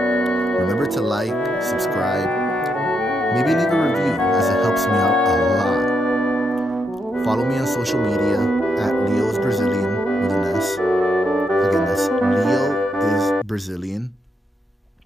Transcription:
0.00 1.01 F#2 soft
0.00 0.55 B3 soft
0.00 0.52 F#4 soft
0.00 0.88 F#4 soft
0.00 0.22 D5 medium
0.53 1.03 A#3 soft
0.53 0.76 F#4 soft
0.53 0.65 C#5 medium
0.67 0.72 B4 soft
0.77 1.04 E4 soft
0.77 0.84 A#4 soft
0.92 1.05 B4 soft
1.03 1.27 F#4 soft
1.03 1.16 C#5 soft
1.17 1.22 D5 soft
1.27 2.70 B2 soft
1.27 1.42 B2 soft
1.27 2.04 E4 medium
1.27 3.47 F#4 soft
1.27 1.55 E5 medium
1.41 1.55 D3 soft
1.54 1.66 F#3 soft
1.54 1.79 D5 medium
1.65 1.78 B3 soft
1.77 1.90 F#3 soft
1.77 2.02 E5 medium
1.88 2.03 D3 soft
2.01 2.15 B2 soft
2.01 2.73 D4 soft
2.01 2.27 F#5 medium
2.13 2.27 D3 soft
2.25 2.39 F#3 soft
2.25 2.52 G5 medium
2.38 2.51 B3 soft
2.49 2.63 F#3 soft
2.49 2.76 F#5 medium
2.62 2.74 D3 soft
2.74 3.48 A2 soft
2.74 2.87 C#3 soft
2.74 3.48 F#4 soft
2.74 2.97 A5 medium
2.86 2.99 F#3 soft
2.98 3.11 A3 soft
2.98 3.23 G5 medium
3.10 3.23 C#4 soft
3.21 3.36 A3 soft
3.21 3.46 F#5 medium
3.34 3.46 F#3 soft
3.45 4.17 G2 medium
3.45 3.58 B2 soft
3.45 4.01 E4 soft
3.45 3.70 G4 soft
3.45 3.92 E5 medium
3.57 3.71 E3 soft
3.70 3.83 G3 soft
3.70 3.96 A4 medium
3.81 3.95 B3 soft
3.93 4.07 G3 soft
3.93 4.18 B4 medium
4.05 4.16 E3 soft
4.16 4.92 F#2 medium
4.16 4.86 A#3 medium
4.16 4.86 C#4 medium
4.16 5.66 C#5 medium
4.16 4.43 F#5 medium
4.42 4.66 D5 medium
4.65 4.91 E5 medium
4.89 5.63 A#2 medium
4.89 5.65 A#3 soft
4.89 5.65 C#4 medium
4.89 5.38 F#5 medium
5.39 5.63 C#5 medium
5.63 6.85 B2 soft
5.63 6.87 B3 soft
5.63 6.88 D4 soft
5.63 6.36 B4 medium
5.63 6.76 D5 medium
6.88 7.02 F#3 soft
7.01 7.14 A3 soft
7.12 7.78 E2 soft
7.12 7.37 B3 soft
7.12 7.37 G4 soft
7.12 7.37 B4 soft
7.37 7.62 C4 soft
7.37 7.61 G4 soft
7.37 7.62 B4 soft
7.61 7.74 D4 soft
7.61 7.86 G4 soft
7.61 7.86 B4 soft
7.86 8.52 D#2 soft
7.86 8.38 D#4 soft
7.86 8.11 F#4 soft
7.86 8.10 B4 soft
7.86 8.57 B4 soft
8.11 8.35 F#4 soft
8.11 8.35 B4 soft
8.36 8.62 B3 soft
8.36 8.60 F#4 soft
8.36 8.60 B4 soft
8.60 9.25 E2 soft
8.60 8.83 E4 medium
8.60 8.84 G4 soft
8.60 9.34 G4 soft
8.60 8.84 B4 soft
8.84 9.11 C4 soft
8.84 9.08 G4 soft
8.84 9.08 B4 soft
9.09 9.23 B3 soft
9.09 9.33 G4 soft
9.09 9.32 B4 soft
9.22 9.32 A3 soft
9.32 9.97 E2 soft
9.32 9.57 G3 soft
9.32 9.57 G4 soft
9.32 10.05 B4 soft
9.32 9.57 B4 soft
9.58 9.69 B3 soft
9.58 9.82 G4 soft
9.58 9.81 B4 soft
9.81 9.87 G3 soft
9.81 10.06 G4 soft
9.81 10.05 B4 soft
9.95 10.08 A3 soft
10.05 10.70 G2 soft
10.05 10.29 B3 soft
10.05 10.76 G4 soft
10.05 10.30 G4 soft
10.05 10.29 B4 soft
10.29 10.41 D4 medium
10.29 10.53 G4 soft
10.29 10.53 B4 soft
10.54 10.65 E4 medium
10.54 10.77 G4 soft
10.54 10.76 B4 soft
10.77 11.41 F#2 soft
10.77 11.25 F#4 medium
10.77 11.00 A4 soft
10.77 11.48 A4 soft
10.77 11.01 D5 soft
11.01 11.24 A4 soft
11.01 11.24 D5 soft
11.25 11.48 D4 medium
11.25 11.48 A4 soft
11.25 11.49 D5 soft
11.49 12.13 G2 medium
11.49 11.60 G4 medium
11.49 13.42 B4 medium
11.49 11.72 B4 soft
11.49 11.72 D5 soft
11.72 11.84 E4 medium
11.72 11.96 B4 soft
11.72 11.97 D5 soft
11.97 12.09 D4 soft
11.97 12.20 B4 soft
11.97 12.21 D5 soft
12.10 12.16 C4 medium
12.21 12.85 G2 medium
12.21 12.32 B3 medium
12.21 12.45 B4 soft
12.21 12.45 D5 soft
12.44 12.56 D4 medium
12.44 12.69 B4 soft
12.44 12.69 D5 soft
12.69 12.92 B4 soft
12.69 12.93 D5 soft
12.93 13.42 G2 medium
12.93 13.42 D4 medium
12.93 13.17 B4 soft
12.93 13.18 D5 soft
13.17 13.41 B4 soft
13.17 13.42 D5 soft

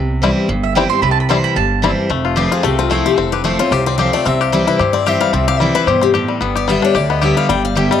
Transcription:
0.00 0.30 C2 medium
0.00 0.47 C3 medium
0.22 0.48 E3 medium
0.22 0.48 G3 loud
0.22 0.29 G3 medium
0.22 0.48 C4 loud
0.22 0.29 C4 medium
0.22 0.29 E4 medium
0.22 0.49 E4 loud
0.49 0.84 G1 loud
0.49 1.00 G2 loud
0.64 0.75 E5 medium
0.75 0.90 E3 loud
0.75 0.90 G3 loud
0.75 0.83 G3 medium
0.75 0.90 C4 loud
0.75 0.83 C4 medium
0.75 0.89 E4 loud
0.75 0.83 E4 medium
0.75 0.89 G5 medium
0.90 1.03 C4 medium
0.90 1.02 E4 medium
0.90 1.02 C6 loud
1.02 1.38 C2 medium
1.02 1.54 C3 loud
1.02 1.11 B5 medium
1.11 1.20 A5 loud
1.20 1.29 B5 medium
1.29 1.55 E3 medium
1.29 1.55 G3 medium
1.29 1.37 G3 medium
1.29 1.56 C4 loud
1.29 1.37 C4 medium
1.29 1.56 E4 loud
1.29 1.37 E4 medium
1.29 1.44 C6 loud
1.44 1.56 B5 loud
1.56 1.92 G1 medium
1.56 2.08 G2 medium
1.56 2.01 A5 medium
1.82 2.08 E3 medium
1.82 2.09 G3 loud
1.82 1.90 G3 medium
1.82 2.09 C4 loud
1.82 1.90 C4 medium
1.82 1.90 E4 medium
1.82 2.10 E4 medium
2.09 2.46 F1 medium
2.09 2.61 F2 medium
2.09 2.49 A3 medium
2.25 2.50 F4 medium
2.36 2.62 F3 loud
2.36 2.63 A3 medium
2.36 2.63 C4 loud
2.36 2.63 F4 medium
2.36 2.76 G4 medium
2.36 2.52 B4 medium
2.52 2.88 F4 medium
2.52 2.64 G#4 medium
2.63 2.99 C2 medium
2.63 3.15 C3 loud
2.63 2.89 A3 medium
2.63 2.79 A4 medium
2.79 3.05 C4 medium
2.79 2.91 F4 medium
2.90 3.16 F3 medium
2.90 3.17 A3 medium
2.90 3.30 A3 medium
2.90 3.17 C4 medium
2.90 3.05 E4 medium
2.90 3.17 F4 loud
3.06 3.17 C4 medium
3.06 3.17 G4 medium
3.17 3.53 F1 medium
3.17 3.69 F2 medium
3.17 3.86 C4 medium
3.17 3.32 A4 medium
3.32 3.69 G4 medium
3.32 3.43 B4 medium
3.44 3.59 F3 loud
3.44 3.84 A3 medium
3.44 3.59 A3 loud
3.44 3.59 C4 medium
3.44 3.58 F4 medium
3.44 3.59 C5 medium
3.59 3.72 C4 medium
3.59 3.71 F4 medium
3.59 3.96 F4 medium
3.59 3.72 C#5 loud
3.71 4.07 C2 loud
3.71 4.24 C3 medium
3.71 3.98 G4 medium
3.71 3.86 C5 medium
3.86 4.25 C4 medium
3.86 3.97 D5 loud
3.98 4.13 F3 medium
3.98 4.13 A3 medium
3.98 4.13 C4 loud
3.98 4.12 F4 loud
3.98 4.26 G4 medium
3.98 4.13 F5 loud
4.13 4.26 A3 medium
4.13 4.26 C4 medium
4.13 4.25 F4 medium
4.13 4.25 D5 medium
4.25 4.61 C2 medium
4.25 4.77 C3 medium
4.25 4.65 C4 medium
4.25 4.41 E5 medium
4.41 4.79 G4 medium
4.41 4.52 F5 loud
4.52 4.78 E3 medium
4.52 5.21 G3 medium
4.52 4.79 G3 medium
4.52 4.79 C4 loud
4.52 4.79 E4 loud
4.52 4.67 D5 medium
4.67 5.04 E4 medium
4.67 4.79 B4 medium
4.79 5.15 G2 medium
4.79 5.32 G2 medium
4.79 5.06 G4 medium
4.79 4.94 C5 medium
4.93 5.31 C4 medium
4.93 5.06 D5 medium
5.06 5.32 E3 medium
5.06 5.32 G3 medium
5.06 5.33 C4 loud
5.06 5.33 E4 loud
5.06 5.47 G4 medium
5.06 5.20 E5 medium
5.21 5.60 G3 medium
5.21 5.33 F5 loud
5.33 5.69 C2 medium
5.33 5.85 C3 loud
5.33 5.72 C4 medium
5.33 5.47 E5 medium
5.48 5.87 G4 medium
5.48 5.61 F5 loud
5.60 5.86 E3 medium
5.60 6.28 G3 medium
5.60 5.87 G3 medium
5.60 5.87 C4 loud
5.60 5.87 E4 loud
5.60 5.75 D5 medium
5.75 6.12 E4 medium
5.75 5.88 B4 loud
5.87 6.23 G2 medium
5.87 6.13 B2 loud
5.87 6.13 G4 medium
5.87 6.02 C5 medium
6.01 6.39 C4 medium
6.01 6.10 G4 medium
6.14 6.40 A2 loud
6.14 6.55 G4 medium
6.28 6.67 G3 medium
6.41 6.77 G1 medium
6.41 6.93 G2 medium
6.41 6.80 B3 medium
6.55 6.94 G4 medium
6.55 6.69 D5 medium
6.67 6.94 D3 medium
6.67 7.36 G3 medium
6.67 6.94 G3 medium
6.67 6.94 B3 loud
6.67 6.95 G4 loud
6.67 6.83 E5 loud
6.82 7.19 D4 medium
6.82 6.96 C#5 loud
6.95 7.31 D2 loud
6.95 7.21 D3 loud
6.95 7.21 G4 medium
6.95 7.11 D5 medium
7.10 7.47 B3 medium
7.10 7.23 D#5 medium
7.21 7.48 D3 loud
7.21 7.48 G3 medium
7.21 7.49 B3 loud
7.21 7.76 G4 medium
7.21 7.49 G4 loud
7.21 7.37 E5 medium
7.37 7.49 G3 medium
7.37 7.49 F5 loud
7.49 7.85 G1 medium
7.49 8.00 G2 medium
7.49 7.90 G3 medium
7.49 7.64 G5 loud
7.65 7.76 F5 medium
7.75 7.90 D3 medium
7.75 7.91 G3 medium
7.75 7.91 B3 medium
7.75 8.00 G4 medium
7.75 7.90 G4 loud
7.75 7.91 E5 medium
7.91 8.00 G3 medium
7.91 8.00 B3 medium
7.91 8.00 G4 medium
7.91 8.00 D#5 medium

